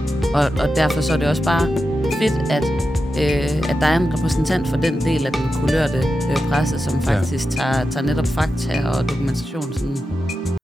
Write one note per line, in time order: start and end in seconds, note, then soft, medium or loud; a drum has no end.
0.00 1.26 C2 loud
0.00 0.51 D#3 medium
0.00 4.27 D#3 medium
0.00 4.28 G3 medium
0.00 0.52 A#3 medium
0.00 4.27 A#3 medium
0.00 0.53 C4 medium
0.00 9.39 C4 medium
0.00 0.54 G4 medium
0.00 1.55 G4 medium
0.00 0.23 C5 loud
0.07 cabasa medium
0.22 0.32 A#4 medium
0.22 kick loud
0.22 cabasa medium
0.41 cabasa soft
0.53 1.53 D#3 medium
0.53 1.54 A#3 medium
0.53 kick loud
0.57 1.55 C4 medium
0.57 1.56 G4 medium
0.57 1.21 C5 medium
0.75 cabasa medium
0.90 cross-stick medium
0.90 cabasa medium
1.09 cabasa soft
1.09 claves medium
1.25 1.88 G1 medium
1.43 cabasa medium
1.57 1.72 D#3 medium
1.57 1.72 A#3 medium
1.57 1.73 C4 medium
1.57 4.29 F4 medium
1.57 2.05 G4 medium
1.57 1.73 G4 loud
1.57 kick loud
1.57 cabasa medium
1.76 high bongo medium
1.76 cabasa soft
1.93 2.07 C2 loud
2.04 2.11 A#4 medium
2.11 2.62 A4 loud
2.11 cabasa medium
2.11 claves medium
2.27 2.41 C2 medium
2.27 high bongo soft
2.27 cabasa medium
2.45 cabasa soft
2.61 3.97 C2 loud
2.61 3.94 A#4 loud
2.79 kick loud
2.79 high bongo soft
2.79 cabasa medium
2.95 kick loud
2.95 cabasa medium
3.13 cabasa soft
3.29 kick medium
3.29 claves medium
3.48 cabasa medium
3.61 4.27 D#3 medium
3.61 4.27 A#3 medium
3.61 4.28 C4 medium
3.61 4.28 A5 loud
3.61 cross-stick medium
3.61 cabasa medium
3.82 cabasa soft
3.97 4.60 A#1 medium
4.16 cabasa medium
4.28 5.96 D3 medium
4.28 10.58 F3 medium
4.28 5.97 A#3 medium
4.28 9.39 A#3 medium
4.28 10.58 D4 medium
4.28 7.02 A5 medium
4.28 kick loud
4.32 5.98 C4 medium
4.32 6.00 A4 medium
4.32 cabasa medium
4.49 high bongo medium
4.49 cabasa soft
4.65 4.80 A#1 medium
4.84 cabasa medium
4.84 claves medium
5.00 5.14 A#1 medium
5.00 cabasa medium
5.18 cabasa soft
5.34 6.71 A#1 loud
5.34 5.68 A4 medium
5.34 cross-stick medium
5.52 cabasa medium
5.68 6.02 D5 loud
5.68 kick loud
5.68 cabasa medium
5.87 cabasa soft
5.98 6.98 D3 medium
5.98 6.99 A#3 medium
5.98 kick loud
6.02 7.01 C4 medium
6.02 6.66 A#4 medium
6.02 7.02 A5 medium
6.21 cabasa medium
6.36 cross-stick medium
6.36 cabasa medium
6.54 cabasa soft
6.54 claves medium
6.70 7.33 F1 medium
6.89 cabasa medium
7.04 9.40 G4 medium
7.04 kick loud
7.04 cabasa medium
7.22 high bongo medium
7.22 cabasa soft
7.38 7.53 A#1 loud
7.56 cabasa medium
7.56 claves medium
7.72 7.87 A#1 medium
7.72 high bongo soft
7.72 cabasa medium
7.91 cabasa soft
8.06 9.37 A#1 loud
8.24 kick medium
8.24 high bongo soft
8.24 cabasa medium
8.40 kick loud
8.40 cabasa medium
8.59 cabasa soft
8.74 claves medium
8.93 cabasa medium
9.09 cross-stick medium
9.09 cabasa medium
9.27 cabasa soft
9.43 10.58 A3 medium
9.43 10.58 D#4 medium
9.43 10.58 G4 loud
9.61 cabasa medium
9.77 kick loud
9.77 cabasa medium
9.96 cabasa soft
10.11 10.25 F2 loud
10.29 cabasa medium
10.29 claves medium
10.45 10.58 F2 medium
10.45 cabasa medium